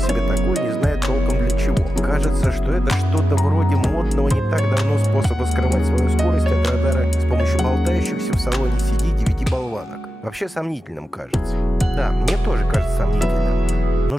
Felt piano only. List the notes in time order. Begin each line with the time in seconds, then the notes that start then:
Already playing: F#3 B3 C#4 E4 G#4
0.08 F#3 B3 C#4 E4 A#4
1.96 F#3 B3 C#4 E4 G#4
2.43 E5
2.90 F#5
3.37 A#5
3.83 F#3 A#3 C#4 D#4 G#4
5.70 F#3 A#3 C#4 D#4 F#4
5.79 G#4
7.58 F#3 A#3 C#4 D#4 G#4
11.33 F#3 B3 E4 F#4 G#4
13.21 F#3 B3 E4 F#4 B4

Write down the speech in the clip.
себе такое, не зная толком для чего. Кажется, что это что-то вроде модного не так давно способа скрывать свою скорость от радара с помощью болтающихся в салоне CD DVD-болванок. Вообще сомнительным кажется. Да, мне тоже кажется сомнительным. Но